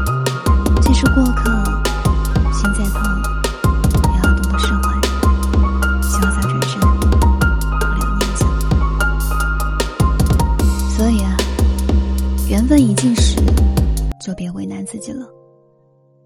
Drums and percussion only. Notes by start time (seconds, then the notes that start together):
0.06 closed hi-hat
0.26 snare, closed hi-hat
0.46 kick, closed hi-hat
0.66 kick, closed hi-hat
0.77 kick
0.86 kick, closed hi-hat
1.06 kick, closed hi-hat
1.26 closed hi-hat
1.46 cross-stick, closed hi-hat
1.65 closed hi-hat
1.85 snare, closed hi-hat
2.05 kick, closed hi-hat
2.25 closed hi-hat
2.36 kick
2.65 closed hi-hat
2.85 open hi-hat
3.05 closed hi-hat
3.24 closed hi-hat
3.44 snare, closed hi-hat
3.64 kick, closed hi-hat
3.84 kick, closed hi-hat
3.91 kick, closed hi-hat
3.97 closed hi-hat
4.04 kick, closed hi-hat
4.24 kick, closed hi-hat
4.44 closed hi-hat
4.63 cross-stick, closed hi-hat
4.83 closed hi-hat
5.03 snare, closed hi-hat
5.23 kick, closed hi-hat
5.43 closed hi-hat
5.53 kick
5.83 closed hi-hat
6.02 open hi-hat
6.22 cross-stick, closed hi-hat
6.42 closed hi-hat
6.62 snare, closed hi-hat
6.82 kick, closed hi-hat
7.02 kick, closed hi-hat
7.12 kick
7.22 kick, closed hi-hat
7.41 kick, closed hi-hat
7.61 closed hi-hat
7.81 cross-stick, closed hi-hat
8.01 closed hi-hat
8.21 snare, closed hi-hat
8.41 kick, closed hi-hat
8.61 closed hi-hat
8.71 kick
9.01 closed hi-hat
9.20 open hi-hat
9.40 closed hi-hat
9.60 closed hi-hat
9.80 snare, closed hi-hat
10.00 kick, closed hi-hat
10.20 kick, closed hi-hat
10.26 kick, closed hi-hat
10.33 closed hi-hat
10.40 kick, closed hi-hat
10.59 kick, closed hi-hat, crash
10.79 closed hi-hat
10.99 closed hi-hat
11.19 closed hi-hat
11.39 snare, closed hi-hat
11.59 kick, closed hi-hat
11.79 closed hi-hat
11.89 kick
12.18 closed hi-hat
12.38 open hi-hat
12.58 closed hi-hat
12.78 closed hi-hat
12.98 snare, closed hi-hat
13.18 kick, closed hi-hat
13.37 kick, closed hi-hat
13.48 kick
13.57 kick, closed hi-hat
13.77 kick, closed hi-hat
13.97 closed hi-hat